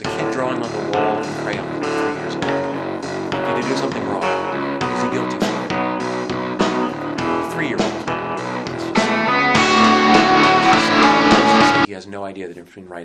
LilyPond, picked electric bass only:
\new Staff \with { instrumentName = "Picked electric bass" } { \clef bass \time 4/4 \key d \major \tempo 4 = 101 d,,8 d,,8 d,,8 d,,8 d,,8 d,,8 d,,8 d,,8 | fis,,8 fis,,8 fis,,8 fis,,8 cis,8 fis,,8 fis,,8 cis,8 | b,,8 b,,8 b,,8 b,,8 b,,8 b,,8 b,,8 d,,8 | e,,8 e,,8 e,,8 e,,8 b,,8 e,,8 e,,8 cis,8 |
d,,4 d,,8 d,,8 a,,8 a,,8 a,,8 e,,8 | }